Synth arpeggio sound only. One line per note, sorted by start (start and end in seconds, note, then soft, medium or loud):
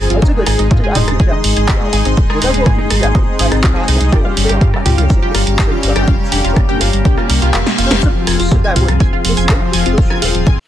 0.10 0.18 F4 medium
0.10 0.18 F5 medium
0.22 0.30 D#4 medium
0.22 0.30 D#5 medium
0.47 0.58 G#4 loud
0.47 0.58 G#5 medium
0.59 0.67 D#4 medium
0.59 0.67 D#5 medium
0.84 0.95 G#4 loud
0.84 0.95 G#5 medium
0.96 1.03 D#4 medium
0.96 1.03 D#5 medium
1.20 1.32 G#4 loud
1.20 1.32 G#5 medium
1.32 1.40 D#4 medium
1.32 1.40 D#5 medium
1.57 1.68 G#4 loud
1.57 1.68 G#5 medium
1.69 1.77 D#4 medium
1.69 1.77 D#5 medium
1.93 2.05 G#4 loud
1.93 2.05 G#5 medium
2.05 2.13 D#4 medium
2.05 2.13 D#5 medium
2.30 2.41 G#4 loud
2.30 2.41 G#5 medium
2.42 2.50 D#4 medium
2.42 2.50 D#5 medium
2.66 2.78 G#4 loud
2.66 2.78 G#5 medium
2.78 2.86 D#4 medium
2.78 2.86 D#5 medium
3.03 3.14 G#4 loud
3.03 3.14 G#5 medium
3.15 3.23 D#4 medium
3.15 3.23 D#5 medium
3.39 3.51 G#4 loud
3.39 3.51 G#5 medium
3.52 3.59 D#4 medium
3.52 3.59 D#5 medium
3.76 3.87 G#4 loud
3.76 3.87 G#5 medium
3.88 3.96 D#4 medium
3.88 3.96 D#5 medium
4.12 4.24 G4 loud
4.12 4.24 G5 medium
4.25 4.32 F4 medium
4.25 4.32 F5 medium
4.49 4.61 G4 loud
4.49 4.61 G5 medium
4.61 4.69 F4 medium
4.61 4.69 F5 medium
4.86 4.97 G4 loud
4.86 4.97 G5 medium
4.98 5.06 F4 medium
4.98 5.06 F5 medium
5.22 5.34 G4 loud
5.22 5.34 G5 medium
5.34 5.42 F4 medium
5.34 5.42 F5 medium
5.59 5.71 G4 loud
5.59 5.71 G5 medium
5.71 5.79 F4 medium
5.71 5.79 F5 medium
5.96 6.07 G4 loud
5.96 6.07 G5 medium
6.08 6.16 F4 medium
6.08 6.16 F5 medium
6.32 6.44 G4 loud
6.32 6.44 G5 medium
6.44 6.52 F4 medium
6.44 6.52 F5 medium
6.69 6.80 G4 loud
6.69 6.80 G5 medium
6.81 6.89 F4 medium
6.81 6.89 F5 medium
7.05 7.17 G4 loud
7.05 7.17 G5 medium
7.18 7.25 F4 medium
7.18 7.25 F5 medium
7.30 7.34 A#4 medium
7.30 7.34 A#5 medium
7.42 7.50 F4 loud
7.42 7.50 F5 medium
7.54 7.59 F4 medium
7.54 7.59 F5 medium
7.78 7.90 F4 loud
7.78 7.90 F5 medium
7.91 7.95 A#4 medium
7.91 7.95 A#5 medium
8.03 8.11 F4 medium
8.03 8.11 F5 medium
8.27 8.35 G#5 medium
8.27 8.35 G#6 medium
8.40 8.47 F4 medium
8.40 8.47 F5 medium
8.64 8.72 G#5 medium
8.64 8.72 G#6 medium
8.76 8.84 F4 medium
8.76 8.84 F5 medium
9.00 9.08 G#5 medium
9.00 9.08 G#6 medium
9.13 9.20 F4 medium
9.13 9.20 F5 medium
9.37 9.45 G#5 medium
9.37 9.45 G#6 medium
9.49 9.57 F4 medium
9.49 9.57 F5 medium
9.73 9.81 G#5 medium
9.73 9.81 G#6 medium
9.86 9.93 F4 medium
9.86 9.94 F5 medium
10.10 10.18 G#5 medium
10.10 10.18 G#6 medium
10.22 10.30 F4 medium
10.22 10.30 F5 medium
10.47 10.54 G#5 medium
10.47 10.54 G#6 medium